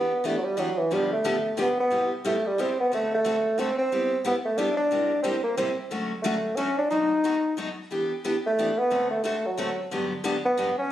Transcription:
Already playing: E3 B3 D4 G4
0.24 E3 A3 B3 D4 G4
0.38 F#3
0.44 G3
0.57 E3 F#3 B3 D4 G4
0.78 E3
0.91 G2 D3 F3 G3 B3 D4 G4
1.12 A3
1.24 G2 D3 F3 B3 D4 G4
1.57 G2 D3 F3 B3 D4 G4
1.62 B3
1.80 B3
1.90 C3 G3 B3 E4 G4
2.24 C3 G3 A3 B3 E4 G4
2.47 G3
2.58 C3 G3 B3 C4 E4 G4
2.81 B3
2.92 D3 A3 C4 F#4 A4
3.15 A3
3.24 D3 A3 C4 F#4 A4
3.58 D3 A3 C4 F#4 A4
3.79 C4
3.92 G3 B3 E4 G4
4.25 G3 B3 E4 G4
4.45 A3
4.58 G3 B3 D4 E4 G4
4.77 D4
4.91 C3 G3 A#3 E4 G4
5.23 C3 G3 A#3 C4 E4 G4
5.44 A#3
5.57 C3 G3 A#3 C4 E4 G4
5.91 D3 F#3 A3 C#4 F#4
6.22 D3 F#3 A3 C#4 F#4
6.56 D3 F#3 A3 C#4 F#4
6.78 D4
6.90 B2 F#3 A3 D#4 F#4
7.24 B2 F#3 A3 D#4 F#4
7.57 B2 F#3 A3 D#4 F#4
7.91 E3 B3 D4 G4
8.24 E3 B3 D4 G4
8.47 A3
8.59 E3 B3 D4 G4
8.79 B3
8.90 D3 A3 C4 F#4 A4
9.11 A3
9.24 D3 A3 C4 F#4 A4
9.46 F#3
9.57 D3 A3 C4 F#4 A4
9.91 G2 D3 F#3 B3 D4 G4
10.24 G2 D3 F#3 B3 D4 G4
10.45 B3
10.57 G2 D3 F#3 B3 D4 G4
10.78 C#4

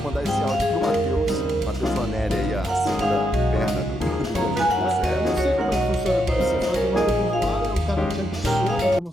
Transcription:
Already playing: A#2
0.13 muted upright bass stroke, kick
0.25 G#2 G3 C4 F4 G#4 G5, hi-hat pedal, ride
0.47 F5, snare, ride
0.59 G2 G#4, hi-hat pedal, ride
0.81 D#3 G#3 C#4 F4 A#4, muted upright bass stroke, snare
0.93 F2, ride
1.16 kick
1.27 D#2 C#3 G3 C4 D#4, hi-hat pedal, ride
1.49 ride
1.61 C2, ride
1.73 snare
1.83 D#3 G#3 C#4 F4, snare
1.96 G#1, ride
2.18 kick
2.29 A#1 C#3 F#3 B3 F4, hi-hat pedal, ride
2.64 F#1 A#4, hi-hat pedal, ride
2.69 F#5
2.85 D#3 G#3 C#4 G#4, snare, ride
2.98 G#1 G#4 F5, ride
3.32 B1 F#4 D#5, ride
3.54 D#3 G#3 C#4 F#4, kick
3.66 C#2, hi-hat pedal, ride
4.00 D#2 F3 A#3 D#4 G#4, ride
4.22 muted upright bass stroke, snare
4.34 F2 C#3 F#3 B3 F4 C#5 A#5, hi-hat pedal, ride
4.56 B4 G#5, snare, ride
4.68 F#2 A#4 F#5, hi-hat pedal
4.91 ride
5.02 D#2 F#4 D#5, ride
5.24 F3 A#3 D#4 G#4, snare
5.36 C#2 F#4 C#5, ride
5.58 D#3 G#3 C#4 F#4 A#4 F#5, muted upright bass stroke
5.71 B1 F#4 D#5, snare, hi-hat pedal, ride
5.94 kick, ride
6.05 A#1 F4 C#5, ride
6.27 D#4 C5, kick, ride
6.39 D#2 G3 C4 F4 A#4, hi-hat pedal
6.61 muted upright bass stroke, snare, ride
6.74 C2 C#4 A#4, hi-hat pedal, ride
6.94 F3 A#3 D#4 G#4 D#5, snare
7.08 A#1, ride
7.30 G#4 F5
7.42 G#1 F3 A#3 D#4 G#4, hi-hat pedal, ride
7.64 ride
7.76 D#2, ride
7.97 D#3 G#3 C#4 G4
8.10 F2, ride
8.33 snare
8.44 A#2 D#3 G#3 C#4 G4 A#4 G5, hi-hat pedal, ride
8.66 G#4 F5, ride
8.78 G2 F4, hi-hat pedal, ride
8.82 C#5
8.91 snare

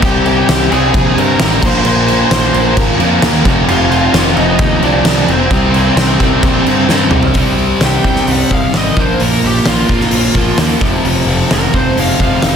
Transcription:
0.02 C2 C3 G4 G5, kick, crash
0.06 G3 C4
0.26 G4 G5, crash
0.49 C2, snare, crash
0.72 C2 C3 G3 C4 G#4 G#5, crash
0.94 A#1, kick, crash
1.16 G2 A#4 A#5, crash
1.39 A1 C3 G3 C4, snare, crash
1.62 A#1 A#2 F3 C5, kick, crash
1.66 A#3 C6
1.85 A#1 C5 C6, crash
2.08 crash
2.31 A#1 A#2 F3 A#3, snare, crash
2.54 A#1, crash
2.77 G#1, kick, crash
2.99 F2 A#2 F3 A#3, crash
3.22 D#2, snare, crash
3.45 F1 F2 C3, kick, crash
3.49 F3
3.68 F1 F4 F5, crash
3.91 F4 F5, crash
4.13 F1 F2 C3 F3, snare, crash
4.37 F1 D#4 D#5, crash
4.59 D#2, kick, crash
4.82 C2 C3 F3 D4 D5, crash
4.87 F2
5.04 C2, snare, crash
5.27 F1 C4 C5, crash
5.50 C2 C3 G3 C4, kick, crash
5.74 crash
5.96 C2, snare, crash
6.19 C2 C3 G3 C4, kick, crash
6.43 A#1, kick, crash
6.66 G2, crash
6.89 G2 C3 G3, snare
6.93 C4
7.11 C2, mid tom
7.23 floor tom
7.34 C2 C3 G3, kick, open hi-hat
7.39 C4
7.57 C2
7.81 C2 G3, snare, open hi-hat
7.86 G5
8.04 C2 G3 C4 D4, kick
8.08 C3
8.16 snare
8.27 C2 G3, open hi-hat
8.32 F#5
8.50 C2 D#3 F5, kick
8.73 G#1 C3 G3 C4, snare, open hi-hat
8.78 D#5
8.96 A#1 A#2 F3 A#3 C5, kick
9.20 A#1 A#2 A#4, open hi-hat
9.44 A#1 G4
9.65 A#1 A#2 F3 A#3 F4, snare, open hi-hat
9.70 A#3
9.89 A#1 C4, kick
10.00 snare
10.11 A#1 A#3, open hi-hat
10.34 A#1 F3 A#3, kick
10.39 A#2
10.58 D#2 A#3, snare, open hi-hat
10.81 F1 F2 C3, kick
10.85 F3
11.04 F1 F2, open hi-hat
11.27 F1
11.50 F1 F2 C3 G#3 A#4, snare, open hi-hat
11.55 F3
11.74 F1 C4 C5, kick
11.97 F1 G#3 F5, open hi-hat
12.20 F1 C3 F3 F5, kick
12.24 F2
12.41 F1 G#3, snare, open hi-hat

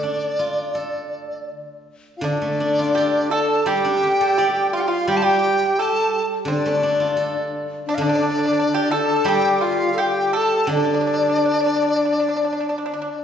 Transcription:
Already playing: D3 A3 D5
0.03 D4
0.39 F4
0.75 A4
2.17 F4 F5
2.21 D3 D4 D5
2.42 A3
2.60 D4
2.79 F4
2.95 G4 A4
3.30 A4 A5
3.61 A5
3.66 G3 G4 G5
3.84 D4
4.03 G4
4.21 A4
4.38 G4 D5
4.73 F4 F5
4.80 G5
4.87 F4 F5
5.08 G3 G4 G5
5.17 A5
5.22 G4 G5
5.79 A4 A5
6.45 D3 C4 D4
6.51 D5
6.66 A3
6.78 D4
6.83 D4
7.00 F4
7.17 A4
7.86 D4 D5
7.94 D3 F5
8.01 D4 D5
8.09 D4
8.15 D4
8.23 D4
8.30 D4
8.38 D4
8.45 D4
8.53 D4
8.60 D4
8.74 G4
8.91 A4 A5
9.24 G3 G4 G5
9.29 G4
9.55 G5
9.61 F4 F5
9.93 A4
9.98 G4 G5
10.33 A4 A5
10.67 D3 D4
10.72 D4 D5
10.77 D4
10.84 D4
10.94 D4
11.01 D4
11.07 D4
11.14 D4
11.22 D4
11.29 D4
11.38 D4
11.45 D4
11.52 D4
11.60 D4
11.66 D4
11.76 D4
11.83 D4
11.90 D4
11.96 D4
12.05 D4
12.13 D4
12.20 D4
12.29 D4
12.36 D4
12.45 D4
12.53 D4
12.60 D4
12.69 D4
12.78 D4
12.86 D4
12.94 D4
13.02 D4

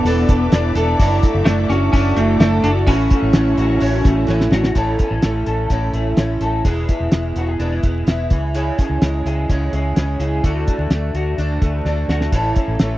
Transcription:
Already playing: E3 B3 A4 B4 E5 A5 D6
0.05 E1 E3 B3 D4 A4, hi-hat pedal, open hi-hat
0.28 E1 B3 D4 A4, kick, hi-hat pedal, open hi-hat
0.52 E1 E3 B3 D4 A4, snare, hi-hat pedal, open hi-hat
0.75 E1 B3 D4 A4, hi-hat pedal, open hi-hat
0.99 F#1 E3 F#3 D4 E4 A4 F#5, kick, hi-hat pedal, open hi-hat
1.23 A3 D4 E4 A4, kick, hi-hat pedal, open hi-hat
1.34 F#1
1.45 F#1 F#3 A3 D4 E4, snare, hi-hat pedal, open hi-hat
1.50 A4
1.69 F#1 C#4 D4 E4 F#4 A4, hi-hat pedal, open hi-hat
1.93 F#1 F#3 C#4 D4 E4 A4, kick, hi-hat pedal, open hi-hat
2.16 F#1 A3 D4 E4 A4, hi-hat pedal, open hi-hat
2.40 F#1 F#3 A3 D4 E4 A4, snare, hi-hat pedal, open hi-hat
2.64 F#1 D4 E4 F#4 A4, hi-hat pedal, open hi-hat
2.87 A1 A2 E3 F#3 C#4 E4 E5 C#6, kick, hi-hat pedal, open hi-hat
3.10 F#3 A3 C#4 E4, kick, hi-hat pedal, open hi-hat
3.22 A1
3.33 A1 A2 F#3 C#4 E4, snare, hi-hat pedal, open hi-hat
3.57 A1 F#3 C#4 E4 F#4, hi-hat pedal, open hi-hat
3.80 A1 A2 F#3 C#4 E4, hi-hat pedal, open hi-hat
4.04 A1 F#3 A3 C#4 E4, kick, snare, hi-hat pedal, open hi-hat
4.27 A1 A2 F#3 C#4 E4, snare
4.41 snare
4.51 A1 F#3 C#4 E4 F#4, snare
4.64 snare
4.75 A1 A2 E3 A3 C#4 E4 A4, kick, closed hi-hat
4.98 A3 B3 C#4 E4, kick, closed hi-hat
5.11 A1 C#4
5.22 A1 E3 A3 C#4 E4, snare, closed hi-hat
5.46 A1 A3 C#4 E4 A4, closed hi-hat
5.70 A1 A2 E3 A3 C#4 E4, kick, closed hi-hat
5.93 A1 A3 C#4 E4, closed hi-hat
6.17 A1 E3 A3 C#4 E4, snare, closed hi-hat
6.41 A1 A3 C#4 E4 A4, closed hi-hat
6.65 E1 E3 G#3 B3 E4 G#4, kick, closed hi-hat
6.89 G#3 B3 E4, kick, closed hi-hat
7.00 E1
7.12 E1 E3 G#3 B3, snare, closed hi-hat
7.16 E4
7.36 E1 G#3 B3 E4 F#4, closed hi-hat
7.48 G#4
7.59 E1 E3 G#3 B3 D4 E4, closed hi-hat
7.72 E4
7.83 E1 G#3 B3 E4, kick, closed hi-hat
8.07 E1 E3 G#3 B3 E4, snare, closed hi-hat
8.30 C#2 E3 G#3 C#4 E4, kick, closed hi-hat
8.55 C#3 E3 G#3 C#4 E4 G#4, closed hi-hat
8.78 G#3 C#4 E4, kick, closed hi-hat
8.89 C#2
9.02 C#2 C#3 G#3 C#4 E4, snare, closed hi-hat
9.25 C#2 G#3 C#4 E4 G#4, closed hi-hat
9.49 C#2 C#3 G#3 C#4 E4, kick, closed hi-hat
9.73 C#2 G#3 C#4 E4, closed hi-hat
9.96 C#2 C#3 G#3 C#4 E4, snare, closed hi-hat
10.19 C#2 G#3 C#4 E4 G#4, closed hi-hat
10.44 D2 D3 A3 D4 F#4, kick, closed hi-hat
10.67 A3 D4 F#4, kick, closed hi-hat
10.78 D2
10.90 D2 D3 A3 D4 F#4, snare, closed hi-hat
11.14 D2 A3 D4 F#4, closed hi-hat
11.38 D2 D3 A3 D4 F#4, closed hi-hat
11.61 D2 A3 D4 F#4, kick, snare, closed hi-hat
11.66 A3
11.85 D2 D3 A3 D4, snare
11.89 F#4
12.08 D2 D4 F#4, snare
12.12 A3
12.21 snare
12.32 A1 A2 E3 A3 C#4 E4 A4, kick, closed hi-hat
12.56 C#4 E4, kick, closed hi-hat
12.60 A3
12.68 A1
12.79 A1 E3 A3 C#4, snare, closed hi-hat
12.84 E4

